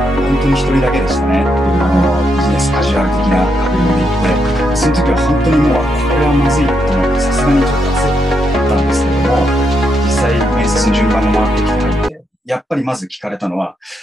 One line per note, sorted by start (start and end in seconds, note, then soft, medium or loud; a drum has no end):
0.00 1.08 F#1 medium
0.00 2.93 C#3 medium
0.00 1.07 A#3 medium
0.00 0.15 C#4 medium
0.00 1.07 C#4 medium
0.00 0.15 F#4 medium
0.00 1.08 F#4 medium
0.00 1.09 F#4 medium
0.00 1.08 A#4 medium
0.00 0.15 D#5 medium
0.00 downlifter medium
0.06 closed hi-hat soft
0.06 cabasa soft
0.17 0.49 C#4 medium
0.17 0.50 F#4 medium
0.17 0.49 A#4 medium
0.17 closed hi-hat medium
0.17 cabasa soft
0.29 closed hi-hat soft
0.41 closed hi-hat medium
0.41 cabasa medium
0.52 0.84 C#4 medium
0.52 0.84 F#4 medium
0.52 0.84 A#4 medium
0.52 closed hi-hat soft
0.52 cabasa soft
0.64 closed hi-hat medium
0.64 cabasa soft
0.76 closed hi-hat soft
0.87 1.01 C#4 medium
0.87 1.01 F#4 medium
0.87 1.01 A#4 medium
0.87 closed hi-hat medium
0.87 cabasa medium
0.99 closed hi-hat soft
0.99 cabasa soft
1.09 2.94 C#2 medium
1.09 2.93 G#3 medium
1.09 4.79 G#3 medium
1.09 2.93 C#4 medium
1.09 1.43 C#4 loud
1.09 1.43 F4 medium
1.09 2.95 F4 medium
1.09 2.94 F4 medium
1.09 1.43 G#4 loud
1.09 2.94 G#4 medium
1.09 closed hi-hat medium
1.09 cabasa soft
1.22 closed hi-hat soft
1.34 closed hi-hat medium
1.34 cabasa medium
1.45 1.77 C#4 medium
1.45 1.77 F4 medium
1.45 1.77 A#4 medium
1.45 closed hi-hat soft
1.45 cabasa soft
1.57 closed hi-hat medium
1.57 cabasa soft
1.69 closed hi-hat soft
1.80 2.01 C#4 medium
1.80 2.01 F4 medium
1.80 2.01 B4 loud
1.80 closed hi-hat soft
1.80 cabasa medium
1.92 closed hi-hat soft
1.92 cabasa soft
2.03 2.36 C#4 medium
2.03 2.36 F4 medium
2.03 2.36 G#4 medium
2.03 closed hi-hat medium
2.03 cabasa soft
2.15 closed hi-hat soft
2.27 closed hi-hat medium
2.27 cabasa medium
2.38 2.70 C#4 medium
2.38 2.70 F4 medium
2.38 2.70 G#4 medium
2.38 closed hi-hat soft
2.38 cabasa soft
2.50 closed hi-hat medium
2.50 cabasa soft
2.62 closed hi-hat soft
2.73 2.87 C#4 medium
2.73 2.87 F4 medium
2.73 2.87 G#4 medium
2.73 closed hi-hat medium
2.73 cabasa medium
2.85 closed hi-hat soft
2.85 cabasa soft
2.95 4.80 G#1 medium
2.95 4.81 B2 medium
2.95 4.79 G#3 medium
2.95 4.79 B3 medium
2.95 3.29 B3 loud
2.95 4.81 D#4 medium
2.95 3.29 D#4 medium
2.95 4.80 D#4 medium
2.95 3.29 G#4 loud
2.95 4.80 G#4 medium
2.95 closed hi-hat medium
2.95 cabasa soft
3.08 closed hi-hat soft
3.20 closed hi-hat medium
3.20 cabasa medium
3.31 3.63 B3 medium
3.31 3.63 D#4 medium
3.31 3.63 A#4 medium
3.31 closed hi-hat soft
3.31 cabasa soft
3.43 closed hi-hat medium
3.43 cabasa soft
3.55 closed hi-hat soft
3.66 3.87 B3 medium
3.66 3.87 D#4 medium
3.66 3.87 B4 medium
3.66 closed hi-hat soft
3.66 cabasa medium
3.78 closed hi-hat soft
3.78 cabasa soft
3.89 4.22 B3 medium
3.89 4.22 D#4 medium
3.89 4.22 G#4 medium
3.89 closed hi-hat medium
3.89 cabasa soft
4.01 closed hi-hat soft
4.13 closed hi-hat medium
4.13 cabasa medium
4.24 4.56 B3 medium
4.24 4.56 D#4 medium
4.24 4.56 G#4 medium
4.24 closed hi-hat soft
4.24 cabasa soft
4.36 closed hi-hat medium
4.36 cabasa soft
4.48 closed hi-hat soft
4.59 4.73 B3 medium
4.59 4.73 D#4 medium
4.59 4.73 G#4 loud
4.59 closed hi-hat medium
4.59 cabasa medium
4.71 closed hi-hat soft
4.71 cabasa soft
4.81 6.66 A#1 medium
4.81 6.67 C#3 medium
4.81 6.65 A#3 medium
4.81 8.51 A#3 medium
4.81 6.65 C#4 medium
4.81 5.15 C#4 loud
4.81 6.67 F4 medium
4.81 5.15 F4 medium
4.81 6.66 F4 medium
4.81 5.15 A#4 loud
4.81 6.66 A#4 medium
4.81 closed hi-hat medium
4.81 cabasa soft
4.94 closed hi-hat soft
5.06 closed hi-hat medium
5.06 cabasa medium
5.17 5.50 C#4 medium
5.17 5.49 F4 medium
5.17 5.50 C#5 medium
5.17 closed hi-hat soft
5.17 cabasa soft
5.29 closed hi-hat medium
5.29 cabasa soft
5.41 closed hi-hat soft
5.52 5.73 C#4 medium
5.52 5.73 F4 medium
5.52 5.73 D#5 medium
5.52 closed hi-hat soft
5.52 cabasa medium
5.64 closed hi-hat soft
5.64 cabasa soft
5.75 6.08 C#4 medium
5.75 6.08 F4 medium
5.75 6.08 A#4 medium
5.75 closed hi-hat medium
5.75 cabasa soft
5.87 closed hi-hat soft
5.99 closed hi-hat medium
5.99 cabasa medium
6.10 6.43 C#4 medium
6.10 6.43 F4 medium
6.10 6.42 A#4 medium
6.10 closed hi-hat soft
6.10 cabasa soft
6.22 closed hi-hat medium
6.22 cabasa soft
6.34 closed hi-hat soft
6.45 6.59 C#4 medium
6.45 6.59 F4 medium
6.45 6.59 A#4 medium
6.45 closed hi-hat medium
6.45 cabasa medium
6.57 closed hi-hat soft
6.57 cabasa soft
6.67 8.52 F#1 medium
6.67 10.37 C#3 medium
6.67 8.51 A#3 medium
6.67 8.52 C#4 medium
6.67 7.01 C#4 loud
6.67 7.01 F#4 medium
6.67 8.53 F#4 medium
6.67 8.52 F#4 medium
6.67 7.01 A#4 loud
6.67 8.52 A#4 medium
6.67 closed hi-hat medium
6.67 cabasa soft
6.80 closed hi-hat soft
6.92 closed hi-hat medium
6.92 cabasa medium
7.03 7.36 C#4 medium
7.03 7.36 F#4 medium
7.03 7.36 C#5 medium
7.03 closed hi-hat soft
7.03 cabasa soft
7.15 closed hi-hat medium
7.15 cabasa soft
7.27 closed hi-hat soft
7.38 7.59 C#4 medium
7.38 7.59 F#4 medium
7.38 7.59 D#5 medium
7.38 closed hi-hat soft
7.38 cabasa medium
7.50 closed hi-hat soft
7.50 cabasa soft
7.62 7.94 C#4 medium
7.62 7.94 F#4 medium
7.62 7.94 A#4 medium
7.62 closed hi-hat medium
7.62 cabasa soft
7.73 closed hi-hat soft
7.85 closed hi-hat medium
7.85 cabasa medium
7.96 8.29 C#4 medium
7.96 8.29 F#4 medium
7.96 8.29 A#4 medium
7.96 closed hi-hat soft
7.96 cabasa soft
8.08 closed hi-hat medium
8.08 cabasa soft
8.20 closed hi-hat soft
8.31 8.45 C#4 medium
8.31 8.45 F#4 medium
8.31 8.45 A#4 medium
8.31 closed hi-hat medium
8.31 cabasa medium
8.43 closed hi-hat soft
8.43 cabasa soft
8.53 10.38 C#2 medium
8.53 10.37 G#3 medium
8.53 12.09 G#3 medium
8.53 10.38 C#4 medium
8.53 8.87 C#4 loud
8.53 10.39 F4 medium
8.53 8.87 F4 medium
8.53 10.38 F4 medium
8.53 8.87 G#4 loud
8.53 10.38 G#4 medium
8.53 closed hi-hat medium
8.53 cabasa soft
8.66 closed hi-hat soft
8.78 closed hi-hat medium
8.78 cabasa medium
8.90 9.22 C#4 medium
8.90 9.22 F4 medium
8.90 9.22 A#4 medium
8.90 closed hi-hat soft
8.90 cabasa soft
9.01 closed hi-hat medium
9.01 cabasa soft
9.13 closed hi-hat soft
9.24 9.45 C#4 medium
9.24 9.45 F4 medium
9.24 9.45 B4 medium
9.24 closed hi-hat soft
9.24 cabasa medium
9.36 closed hi-hat soft
9.36 cabasa soft
9.48 9.80 C#4 medium
9.48 9.80 F4 medium
9.48 9.80 G#4 medium
9.48 closed hi-hat medium
9.48 cabasa soft
9.59 closed hi-hat soft
9.71 closed hi-hat medium
9.71 cabasa medium
9.83 10.15 C#4 medium
9.83 10.15 F4 medium
9.83 10.15 G#4 medium
9.83 closed hi-hat soft
9.83 cabasa soft
9.94 closed hi-hat medium
9.94 cabasa soft
10.06 closed hi-hat soft
10.17 10.31 C#4 medium
10.17 10.31 F4 medium
10.17 10.31 G#4 loud
10.17 closed hi-hat medium
10.17 cabasa medium
10.29 closed hi-hat soft
10.29 cabasa soft
10.39 12.09 G#1 medium
10.39 12.09 B2 medium
10.39 12.09 G#3 medium
10.39 12.09 B3 medium
10.39 10.73 B3 loud
10.39 10.73 D#4 medium
10.39 12.09 D#4 medium
10.39 10.73 G#4 loud
10.39 12.09 G#4 medium
10.39 closed hi-hat medium
10.39 cabasa soft
10.52 closed hi-hat soft
10.64 closed hi-hat medium
10.64 cabasa medium
10.75 11.08 B3 medium
10.75 11.08 D#4 medium
10.75 11.08 A#4 medium
10.75 closed hi-hat soft
10.75 cabasa soft
10.87 closed hi-hat medium
10.87 cabasa soft
10.99 closed hi-hat soft
11.10 11.31 B3 medium
11.10 11.31 D#4 medium
11.10 11.31 B4 medium
11.10 closed hi-hat soft
11.10 cabasa medium
11.22 closed hi-hat soft
11.22 cabasa soft
11.34 11.66 B3 medium
11.34 11.66 D#4 medium
11.34 11.66 G#4 medium
11.34 closed hi-hat medium
11.34 cabasa soft
11.45 closed hi-hat soft
11.57 closed hi-hat medium
11.57 cabasa medium
11.69 12.01 B3 medium
11.69 12.01 D#4 medium
11.69 12.01 G#4 medium
11.69 closed hi-hat soft
11.69 cabasa soft
11.80 closed hi-hat medium
11.80 cabasa soft
11.92 closed hi-hat soft
12.03 12.09 B3 medium
12.03 12.09 D#4 medium
12.03 12.09 G#4 loud
12.03 closed hi-hat medium
12.03 cabasa medium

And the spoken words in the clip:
本当に一人だけでしたね。うん、あの、ビジネスカジュアル的な格好で行って、うん、その時は本当にもう、あ、これはまずいと思って、さすがにちょっと焦ったんですけども、実際面接の順番が回ってきて入って、やっぱりまず聞かれたのは、